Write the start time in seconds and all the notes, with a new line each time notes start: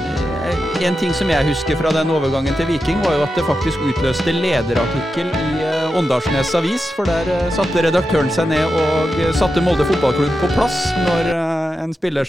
Already playing: F#4 F#5
0.05 D#2
0.16 E2 E3 E4 G4 B4 G5, kick, closed hi-hat, muted conga, low conga
0.36 muted conga
0.52 A4, kick, closed hi-hat
0.62 E4 G4 B4
0.73 E3 B4, snare, closed hi-hat
0.91 high conga
1.09 B1 E4 G4 B4, closed hi-hat
1.32 B1, kick, closed hi-hat, high conga
1.66 E3 E4 G4 B4, kick, closed hi-hat
1.79 high conga
1.90 snare, closed hi-hat
2.05 E4 G4 B4
2.24 F#1, open hi-hat, low conga
2.46 G1 G2 D4 E4 G4 B4 B5, kick, closed hi-hat, muted conga, low conga
2.81 D2 F#4, kick, closed hi-hat
2.93 G3 D4 B4
3.03 snare, closed hi-hat, muted conga
3.20 muted conga, high conga
3.38 E2 D4 G4 A4, closed hi-hat
3.46 F#2 B4
3.61 G2 A4, kick, closed hi-hat, muted conga, high conga
3.79 muted conga
3.96 E2 D4 G4 B4, kick, closed hi-hat
4.00 B4
4.08 high conga
4.19 G4 G5, snare, closed hi-hat
4.36 D4 G4 B4, muted conga
4.53 D2, open hi-hat, low conga
4.65 G#1
4.75 A1 A2 C#4 E4 A4 A5, kick, snare, crash
4.96 E4
5.14 C#4
5.33 A1 C#4 E4 A4 A5, kick, snare
5.53 F#4
5.72 B4
5.91 A4
6.10 A4
6.25 A1 C#4 E4 A4 C#5 A5, kick, snare, crash
6.48 A4
6.67 C#5
7.05 A1 A2 A3 C#4 E4 A4 A5, kick, crash, ride, low conga
7.24 muted conga
7.40 kick, ride
7.52 A3 C#4 E4 A4, high conga
7.63 snare, ride
7.80 high conga
7.97 C#2 C#4 E4 A4, ride
8.09 A1 A3 C#4 E4 A4, ride
8.20 A2 C#4 E4 A4, ride, muted conga, high conga
8.38 A3 C#4 E4 G4, muted conga
8.45 A4
8.55 E2 A4, ride
8.67 high conga
8.77 C#4 E4 A4, snare, ride, muted conga
8.95 A3 C#4 E4 A4
9.12 G2, mid tom, ride, low conga
9.24 floor tom
9.35 D2 D3 C#4 D4 F#4 A4, kick, ride, low conga
9.69 G4, kick, snare, ride
9.81 C#4 D4 F#4 A4, high conga
9.92 A4, snare, ride
10.09 C#4 D4 F#4 A4, muted conga, high conga
10.26 D2 G4, ride
10.39 C#4 D4 F#4 A4
10.49 D3 F#4, kick, ride, muted conga, high conga
10.84 A1, kick, snare, ride
10.95 C#4 D4 F#4 A4, high conga
11.07 snare, ride, muted conga
11.24 C#4 D4 F#4 A4, muted conga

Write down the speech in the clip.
En ting som jeg husker fra den overgangen til Viking, var jo at det faktisk utløste lederartikkel i Åndalsnes Avis. For der satte redaktøren seg ned og satte Molde fotballklubb på plass, når en spiller